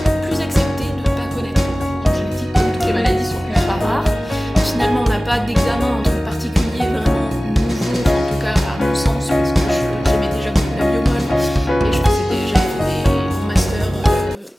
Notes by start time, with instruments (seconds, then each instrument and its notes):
Already playing: tonewheel organ F#4
0.05 picked electric bass F#1, tonewheel organ C#3 A#3, grand piano D#4 D#5, kick, closed hi-hat
0.31 picked electric bass F#1, grand piano F#3 A#3 C#4, closed hi-hat
0.54 picked electric bass F#1, grand piano C#4 C#5, kick, snare, closed hi-hat
0.81 picked electric bass F#1, closed hi-hat, floor tom
1.04 picked electric bass F#1, grand piano C#4 C#5, kick, closed hi-hat
1.31 picked electric bass F1, closed hi-hat, floor tom
1.55 picked electric bass F#1, grand piano C#4 C#5, kick, snare, closed hi-hat
1.69 floor tom
1.80 picked electric bass F1, grand piano C#4 C#5, closed hi-hat
2.05 picked electric bass F#1, tonewheel organ D#3 B3, grand piano F#3 B3 D#4 D#5, kick, closed hi-hat
2.31 picked electric bass F#1, closed hi-hat
2.55 picked electric bass F#1, grand piano F#4 F#5, kick, snare, closed hi-hat
2.80 picked electric bass F#1, grand piano F#3 B3 D#4 F4 F5, closed hi-hat, floor tom
3.05 picked electric bass F#1, grand piano F#4 F#5, kick, closed hi-hat
3.31 picked electric bass F1, closed hi-hat, floor tom
3.55 picked electric bass F#1, grand piano F4 F5, kick, snare, closed hi-hat
3.69 floor tom
3.80 picked electric bass G#1, grand piano G#3 A#3 D#4 D#5, tonewheel organ A#3 G#4, closed hi-hat
4.05 grand piano D#4 D#5, kick, closed hi-hat
4.30 picked electric bass G#1, grand piano C#4 C#5, closed hi-hat
4.55 picked electric bass G#1, grand piano D#4 D#5, kick, snare, closed hi-hat
4.80 picked electric bass G#1, grand piano G#4 G#5, closed hi-hat, floor tom
5.06 picked electric bass G#1, kick, closed hi-hat
5.31 picked electric bass G#1, closed hi-hat, floor tom
5.55 picked electric bass F#1, grand piano C#4 C#5, kick, snare, closed hi-hat
5.69 floor tom
5.80 picked electric bass C#2, grand piano C#4 C#5, closed hi-hat
6.05 picked electric bass D#2, grand piano F#3 A#3 D#4 D#5, tonewheel organ F#4, kick, closed hi-hat
6.31 picked electric bass D#2, closed hi-hat
6.56 picked electric bass D#2, kick, snare, closed hi-hat
6.80 picked electric bass D#2, grand piano F#4 F#5, closed hi-hat, floor tom
7.05 picked electric bass C#2, grand piano F3 C#4 D#4 C#5, tonewheel organ C#4 F4, kick, closed hi-hat
7.31 picked electric bass B1, closed hi-hat, floor tom
7.56 picked electric bass C#2, kick, snare
7.68 snare
7.81 picked electric bass B1, snare
7.93 snare
8.05 picked electric bass C#2, grand piano C#3 C#4 F4 D#5, tonewheel organ D#3 C#4 F4, kick, crash
8.31 picked electric bass C#2, closed hi-hat
8.56 picked electric bass C#2, kick, snare, closed hi-hat
8.80 picked electric bass C#2, grand piano C#4 F4 B4, closed hi-hat
9.06 picked electric bass C#2, kick, closed hi-hat
9.29 picked electric bass C#2, grand piano C#4 F4 D#5, closed hi-hat, floor tom
9.56 picked electric bass C#2, kick, snare, closed hi-hat
9.67 grand piano C#4 F4 D#5
9.80 picked electric bass B1, closed hi-hat
9.93 floor tom
10.05 picked electric bass C#2, grand piano C#3 C#4 F4 D#5, kick, closed hi-hat
10.31 picked electric bass C#2, closed hi-hat
10.56 picked electric bass C#2, kick, snare, closed hi-hat
10.79 picked electric bass C#2, grand piano C#4 F4 D#5, closed hi-hat
11.06 picked electric bass C#2, kick, snare
11.18 snare
11.30 picked electric bass C#2, grand piano C#4 F4 D#5, high tom
11.56 picked electric bass C#2, kick
11.67 grand piano C#4 F4 B4
11.81 picked electric bass F1, floor tom
11.93 floor tom
12.04 picked electric bass F#1, tonewheel organ C#3 A#3 F#4, grand piano G#4 G#5, kick, crash
12.30 grand piano F#3 A#3 C#4, hi-hat pedal, open hi-hat
12.55 grand piano F#4 F#5, kick, snare, hi-hat pedal, open hi-hat
12.79 picked electric bass F#1, grand piano D#4 D#5, hi-hat pedal, open hi-hat
13.04 picked electric bass F#1, grand piano F#3 A#3 C#4 C#5, kick, hi-hat pedal, open hi-hat
13.31 picked electric bass F#2, hi-hat pedal, open hi-hat
13.56 picked electric bass F#1, kick, snare, hi-hat pedal, open hi-hat
13.68 floor tom
13.80 picked electric bass F#1, floor tom, hi-hat pedal, open hi-hat
13.93 open hi-hat
14.04 picked electric bass F#1, tonewheel organ D#3 B3 F#4, grand piano F#3 B3 D#4 G#4 G#5, kick, hi-hat pedal, open hi-hat
14.18 hi-hat pedal
14.30 hi-hat pedal, open hi-hat